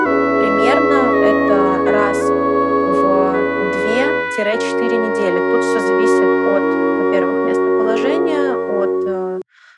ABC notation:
X:1
M:12/8
L:1/8
Q:3/8=49
K:F#mix
V:1 name="Flute"
c'6 c'4- c' z | c'8- c'3 z |]
V:2 name="Oboe"
e3 d c B c3 B3 | A8- A3 z |]
V:3 name="Clarinet"
G6 G4- G z | F3 F2 E F2 G F3 |]
V:4 name="French horn"
C6 C4- C z | C8- C3 z |]
V:5 name="Bassoon" clef=bass
E,,8- E,,3 z | F,,8- F,,3 z |]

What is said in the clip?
Примерно это раз в 2-4 недели. Тут все зависит от, во-первых, местоположения, от э,